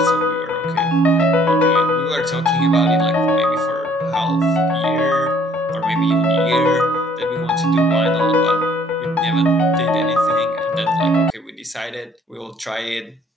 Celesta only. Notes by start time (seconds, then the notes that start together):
0.07 D#6
1.47 B5
1.75 D#6
3.16 A5
3.44 D#6
4.84 A5
5.12 D#6
6.52 B5
6.80 D#6
8.20 B5
8.48 D#6
9.88 A5
10.16 D#6